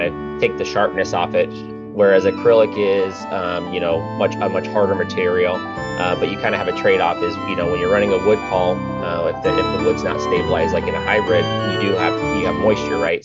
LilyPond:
<<
  \new Staff \with { instrumentName = "Violin" } { \time 4/4 \key g \major \tempo 4 = 129 d''2.~ d''8 r8 | e'''8. d'''8. c'''8 b''8 a''8 b''8 g''8 | a''2.~ a''8 e'''8 | a'''8. g'''8. fis'''8 e'''8 d'''8 e'''8 c'''8 |
d'''2.~ d'''8 r8 | e'''8. d'''8. c'''8 b''8 a''8 b''4 | g'''8. fis'''8. e'''8 d'''8 c'''8 d'''4 | }
  \new Staff \with { instrumentName = "Viola" } { \time 4/4 \key g \major fis'2.~ fis'8 r8 | b'2 e''4 d''4 | c''4 a'4 d''2 | c''4 e''2. |
d''4 b'4 c''2 | a'4 fis'4 g'4 b'4 | cis''4 a'2 b'4 | }
  \new Staff \with { instrumentName = "Grand piano" } { \time 4/4 \key g \major \tuplet 3/2 { d,8 a8 a'8 d'8 a'8 d'8 a,8 a8 a'8 d'8 a'8 d'8 } | g,16 d16 b16 d'16 g'16 b'16 d''16 g''16 d''16 g''16 d''16 b'16 d'16 d16 b16 d16 | a,16 a16 c'16 d'16 fis'16 c''16 d''16 fis''16 g,16 d16 b16 d'16 g'16 b'16 d''16 g''16 | c,16 g,16 c'16 e'16 g'16 c''16 e''16 g''16 e''16 g''16 e''16 c''16 e'16 g,16 c'16 g,16 |
d,16 d16 b16 f'16 g'16 b'16 f''16 g''16 c,16 g,16 c'16 e'16 g'16 c''16 e''16 g''16 | d,16 a,16 a16 d'16 fis'16 a'16 d''16 fis''16 e,16 b,16 g16 g'16 b'16 g'16 g''16 b''16 | a,16 e16 a16 e'16 cis''16 a'16 e''16 cis'''16 d,16 a,16 a16 fis'16 d''16 a'16 fis''16 d'''16 | }
  \new Staff \with { instrumentName = "Cello" } { \time 4/4 \key g \major a2.~ a8 r8 | e'8. d'8. c'8 b8 a8 b8 g8 | a2.~ a8 e'8 | a'8. g'8. fis'8 e'8 d'8 e'8 c'8 |
d'2.~ d'8 r8 | e'8. d'8. c'8 b8 a8 b4 | g'8. fis'8. e'8 d'8 c'8 d'4 | }
>>